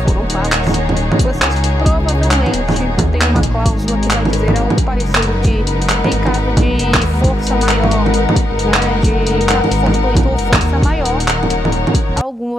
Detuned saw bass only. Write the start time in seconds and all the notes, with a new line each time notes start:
0.08 D#1
1.34 D#1
1.42 C#2
2.54 D#1
2.98 D#2
3.43 A#1
3.66 G#1
4.93 G#1
5.00 F#1
6.12 G#1
6.57 B1
6.79 F#1
7.02 D#2
7.24 G#1
8.51 G#1
8.59 F#1
9.71 G#1
10.15 B1
10.38 F#1
10.61 D#2
10.82 D#1
12.09 D#1
12.16 C#2